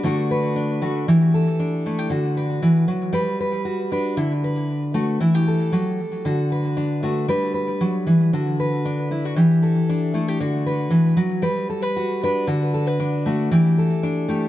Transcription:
0.03 D3 A3 D4 F#4, muted steel-string acoustic guitar stroke
0.31 B4
0.56 D4
0.82 A3 F#4
1.08 E3 G4
1.34 A4
1.59 D4
1.86 A3 E4
1.99 G4
2.10 D3 F#4
2.37 B4
2.62 E3
2.88 F#3
3.13 G3 B4
3.40 B4
3.65 F#4
3.92 D4 B4
4.17 D3 E4
4.44 B4
4.94 A3 F#4
5.21 E3 E4
5.35 G4
5.48 A4
5.72 F#3
6.25 D3 F#4
6.52 B4
6.77 D4
7.03 A3 F#4
7.28 G3 B4
7.54 B4
7.81 F#3
8.07 E3
8.33 D3 F#4
8.60 B4
8.85 D4
9.11 E4, muted steel-string acoustic guitar stroke
9.25 F#4
9.36 E3 G4
9.63 A4
9.89 D4
10.14 A3 E4
10.28 G4
10.40 D3 F#4
10.66 B4
10.90 E3
11.17 F#3
11.42 G3 B4
11.70 A4
11.82 B4
11.96 F#4
12.23 D4 B4
12.47 D3 F#4
12.74 A4
12.87 B4
13.00 D4
13.26 A3 F#4
13.51 E3 G4
13.78 A4
14.03 D4
14.28 A3 G4

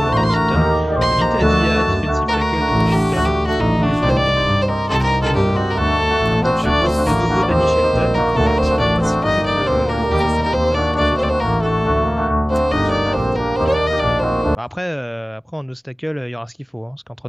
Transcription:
Already playing: A4 A5
0.00 A3 D4 F#4
0.09 A1 C5 C6
0.17 A#5
0.23 C6
0.30 A3 D4 A#4 A#5
0.35 F#4
0.54 D#2 A#3 D#4 G4
0.87 A#3 D#4 G4 D5
0.97 A#1 C5
1.01 C6
1.19 A#3 D#4 G4 A#5
1.41 D2 A3 D4 F#4 A4 A5
1.73 A3 D4 F#4
1.85 F#2
2.07 D2 A3 D4 F#4
2.28 D2 A3 D4 F#4 A#4
2.34 A4
2.41 A#4
2.60 A3 D4 F#4
2.71 A1
2.92 A3 D4 F#4 G4
3.13 D2 A3 D4 F#4
3.25 G4
3.46 A3 D4 F#4 A4
3.59 A1 D#4
3.79 A3 D4 F#4
4.01 C2 C4 D#4 G4 D5
4.09 C5
4.17 D5
4.35 C4 D#4 G4
4.45 G2
4.62 C5
4.68 C4 D#4 G4 A#4
4.88 C2 C4 D#4 G4 A4
5.02 A#4
5.21 C4 D#4 A4 A#4
5.33 G2 G4
5.54 C4 D#4 F#4 G4
5.70 A#4
5.75 D2 A3 D4 F#4 A4
6.09 A3 D4 F#4
6.20 A1
6.42 A3 C4 D4 F#4 C5
6.63 D2 A3 D4 F#4 D5
6.83 C4 C5
6.96 A3 D4 F#4
7.05 A1 A#3 A#4
7.28 A3 A#3 D4 F#4
7.43 D5
7.47 D#2 A#3 C4 D#4 G4 C5
7.82 A#3 D#4 G4
7.94 A#1 C4
8.14 A#3 D#4 F#4 A#4
8.36 D2 A3 D4 F#4 A4
8.45 A#3 A#4
8.56 C4 C5
8.70 A3 D4 F#4
8.79 A1 D4 D5
9.00 A3 C4 D4 C5
9.04 F#4
9.23 G1 A#3 D4 D#4 G4 D#5
9.46 D5
9.56 A#3 D4 G4
9.64 D2 C4 C5
9.87 A#3 D4 G4 A#4
10.07 D#2 G3 G4
10.12 A#3 D#4 G4
10.20 A#4
10.43 A#3 D#4 G4 A#4
10.52 D#2 C4 C5
10.74 A#3 D4 D#4 F#4 D5
10.94 D2 D4 D5
10.99 A3 D4 F#4
11.17 C4 C5
11.23 D5
11.28 A3 C4 D4 F#4 C5
11.39 A1 A#3 A#4
11.61 A3 D4 F#4 A4
11.84 D2 A3 D4 F#4
12.05 A#3
12.17 A3 D4 F#4
12.29 D2
12.49 A3 C4 D4 F#4 C5
12.71 G1 A#3 D4 D#4 G4 D#5
12.90 D5
13.05 A#3 D4 G4
13.13 A#1 C4 C5
13.35 A#3 D4 A#4
13.40 G4
13.56 D#2 A#3 C4 C5
13.60 D#4 G4
13.67 D4 D5
13.87 A#3 D#4 D#5
13.92 G4
13.99 A#1 D4 D5
14.19 A#3 D#4 F#4 C5
14.24 C4
14.44 D2 A3 D4 F#4

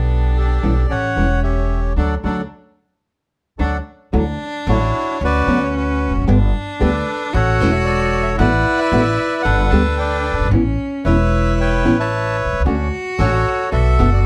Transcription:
Already playing: B1 B3 D4 G4 A4
0.37 G4 A4 D5
0.62 B1 E3 G3 B3 C#4 E4 G4 A4
0.89 A1 C#4 G4 A4 C#5 F#5
1.16 E1 E3 G3 C#4 E4 G4 A4
1.43 G4 C#5 E5
1.96 D2 F#3 A3 D4 F#4 A4 D5 F#5
2.23 D2 F#3 A3 D4 F#4 A4 D5 F#5
3.58 D2 F#3 A3 D4 F#4 A4 D5 F#5
4.13 D2 D3 F#3 A3 D4 E4 F#4
4.67 A1 D3 F#3 A3 E4 F#4 C#5
5.21 D2 C#4 F#4 B4
5.25 D5
5.47 D2 D3 F#3 B3 C#4 F#4
5.64 C#5
5.76 F#4 B4
6.08 E1
6.15 F1
6.22 F#1
6.27 G1 D3 G3 B3 D4 G4
6.79 D2 D3 G3 B3 G4 A4 B4 D5
7.34 A1 F#4 A4 C#5 F#5
7.60 E1 E3 A3 C#4 E4
7.72 E5
7.85 A4 D5
8.23 E5
8.38 A1 D3 A3 B3 E4 F#4 B4 D5 F#5
8.79 B4 E5
8.92 A1 D3 A3 B3 F#4
9.42 G1 D4 A4 B4 F#5
9.70 D2 D3 G3 B3 G4 A5
9.98 B4 D5 G5
10.31 F#1
10.39 G1
10.45 G#1
10.51 A1 E3 B3 C#4 E4
11.05 E1 E3 B3 C#4 E4 B4 C#5 E5
11.60 B4 C#5 G5
11.84 A1 E3 B3 C#4 E4
11.99 C#5 E5 A5
12.45 B1
12.53 C2
12.60 C#2
12.65 D2 D3 A3 C#4 D4 F#4
13.18 A1 D3 A3 C#4 D4 F#4 A4 C#5
13.71 B1 B3 D4 F#4 A4 E5
13.97 F#1 B2 D3 A3 B3 D4 F#4 A4
14.13 D5

